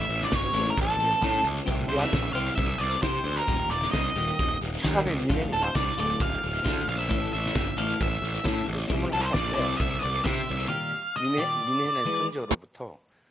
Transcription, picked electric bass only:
0.09 0.25 A1 medium
0.33 0.48 G1 medium
0.53 0.69 A1 medium
0.78 0.93 A1 medium
0.97 1.14 A1 medium
1.23 1.39 A2 medium
1.43 1.59 C#2 medium
1.68 1.83 C2 medium
1.88 2.04 C2 medium
2.13 2.28 A#1 medium
2.34 2.50 C2 medium
2.58 2.73 C2 medium
2.80 2.95 C2 medium
3.03 3.18 C3 medium
3.24 3.40 D2 medium
3.48 3.64 D#1 medium
3.70 3.85 D#1 medium
3.94 4.09 C2 medium
4.14 4.30 D#1 medium
4.40 4.55 D#1 medium
4.61 4.77 D#1 medium
4.85 5.00 D#2 medium
5.06 5.21 C#2 medium
5.30 5.45 D1 medium
5.52 5.67 D1 medium
5.76 5.91 C2 medium
5.98 6.13 D1 medium
6.20 6.35 D1 medium
6.44 6.59 D1 medium
6.66 6.81 D2 medium
6.88 7.11 A#1 medium
7.11 7.26 A1 medium
7.34 7.48 A1 medium
7.56 7.71 G1 medium
7.77 7.92 A1 medium
8.01 8.16 A1 medium
8.22 8.38 A1 medium
8.45 8.60 A2 medium
8.68 8.83 A1 medium
8.91 9.06 C2 medium
9.14 9.29 C2 medium
9.35 9.50 A#1 medium
9.58 9.73 C2 medium
9.81 9.96 C2 medium
10.04 10.19 C2 medium
10.25 10.41 C3 medium
10.50 10.65 C2 medium
12.52 12.55 A1 medium

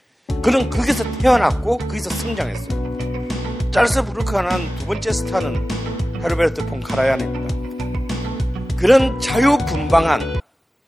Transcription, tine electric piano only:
0.29 2.65 C#4 medium
0.29 2.66 D4 medium
0.29 2.66 F#4 medium
0.29 2.66 A4 medium
2.69 5.06 B3 medium
2.69 2.77 C#4 soft
2.69 5.06 F#4 medium
2.69 5.07 B4 medium
2.77 5.09 D4 medium
5.09 7.16 B3 medium
5.09 7.16 E4 medium
5.09 7.16 A4 medium
5.09 7.17 B4 medium
7.19 8.96 B3 medium
7.19 8.96 D4 medium
7.19 8.97 F#4 medium
7.19 8.97 B4 medium
8.99 9.90 B3 soft
8.99 9.88 D4 soft
8.99 9.89 F#4 soft
8.99 9.07 A#4 soft
8.99 9.28 B5 medium
9.07 9.94 B4 medium
9.30 9.58 F#5 medium
9.60 9.88 F#5 medium
9.89 10.40 C#4 medium
9.89 10.40 D4 medium
9.89 10.40 F#4 medium
9.89 10.40 A4 medium

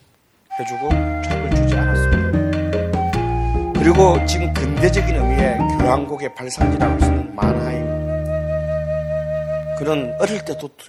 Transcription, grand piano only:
0.91 1.24 D#3 medium
0.91 1.24 D#4 medium
0.91 1.24 D#5 medium
1.31 1.47 G3 medium
1.31 1.48 G4 medium
1.31 1.48 A#4 medium
1.52 1.85 D#3 medium
1.52 1.85 D#4 medium
1.52 1.85 D#5 medium
1.92 2.26 G3 medium
1.92 2.26 G4 medium
1.92 2.26 A#4 medium
2.33 2.66 D#3 medium
2.33 2.66 D#4 medium
2.33 2.67 D#5 medium
2.73 3.06 G#3 medium
2.73 3.06 G#4 medium
2.73 3.06 C5 medium
3.14 3.47 F3 medium
3.14 3.47 F4 medium
3.14 3.48 G#4 medium
3.54 3.88 F3 medium
3.54 3.88 F4 medium
3.54 3.88 G#4 medium
3.95 4.12 D#3 medium
3.95 4.12 D#4 medium
3.95 4.12 D#5 medium
4.15 4.49 D#3 medium
4.15 4.49 D#4 medium
4.15 4.49 D#5 medium
4.56 4.73 G3 medium
4.56 4.73 G4 medium
4.56 4.73 A#4 medium
4.76 5.10 D#3 medium
4.76 5.10 D#4 medium
4.76 5.10 D#5 medium
5.17 5.51 G3 medium
5.17 5.51 G4 medium
5.17 5.51 A#4 medium
5.58 5.75 D#3 medium
5.58 5.76 D#4 medium
5.58 5.76 D#5 medium
5.79 5.92 D4 loud
5.79 5.92 D#4 medium
5.79 5.92 G4 medium
6.62 6.74 D4 medium
6.62 6.74 D#4 medium
6.62 6.74 G4 medium
6.82 6.94 D4 medium
6.82 6.95 D#4 loud
6.82 6.94 G4 medium
7.01 7.14 D4 medium
7.01 7.14 D#4 medium
7.01 7.14 G4 medium
7.43 10.61 D#3 medium
7.43 10.61 A#3 medium
7.43 10.61 D#4 medium
7.43 10.61 F4 medium
7.43 10.61 G4 medium

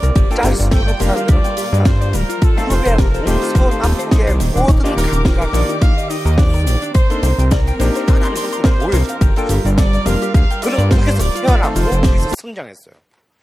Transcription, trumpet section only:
0.00 0.45 D5 medium
0.73 0.99 G5 loud
1.01 1.27 F5 loud
1.30 1.82 D5 loud
1.87 2.15 C5 loud
2.15 2.43 A#4 medium
2.43 2.71 A4 loud
2.72 2.99 C5 loud
3.00 3.28 A#4 medium
3.29 4.37 C5 medium
4.97 5.50 A#4 loud
5.53 5.82 D5 medium
5.81 6.08 F5 loud
6.09 6.38 D#5 loud
6.37 6.94 D5 loud
6.94 7.47 C5 loud
7.50 8.64 A#4 loud
8.64 8.93 C5 medium
8.92 9.51 A#4 medium
9.78 10.04 D5 loud
10.06 10.33 F5 loud
10.34 10.61 F5 loud
10.63 10.91 D5 loud
10.91 11.19 C5 loud
11.19 11.46 D5 loud
11.48 11.60 D5 loud
11.76 12.29 C5 loud

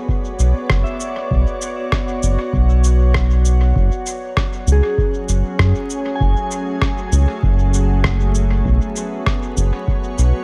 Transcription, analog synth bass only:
0.39 0.53 B1 medium
0.70 0.84 F#1 loud
1.31 1.45 B1 medium
2.23 2.37 F#1 loud
2.53 3.73 B1 medium
3.76 3.90 F#1 medium
4.67 4.82 C#2 loud
5.29 5.43 F#1 medium
5.59 5.74 F#2 loud
6.21 6.35 F#1 loud
7.12 7.27 C#2 loud
7.43 8.63 F#1 medium
8.65 8.80 B1 medium
9.57 9.71 F#1 loud
10.18 10.33 B1 medium

